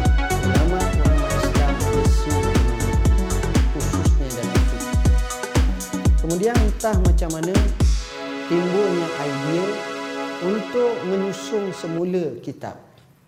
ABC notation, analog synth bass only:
X:1
M:4/4
L:1/16
Q:1/4=120
K:C#m
V:1 name="Analog synth bass" clef=bass
z2 F,,, F,, z2 F,,, F,,, z2 F,,, F,,, z2 F,,, F,,, | z2 F,,, F,,, z2 F,,, F,,, z2 F,,, F,,, z2 F,,, F,, | z16 | z16 |
z16 | z16 |]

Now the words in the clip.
ulama-ulama Islam lesu dengan buku khususnya dalam fiqh kemudian entah macam mana timbulnya idea untuk menyusung semula kitab.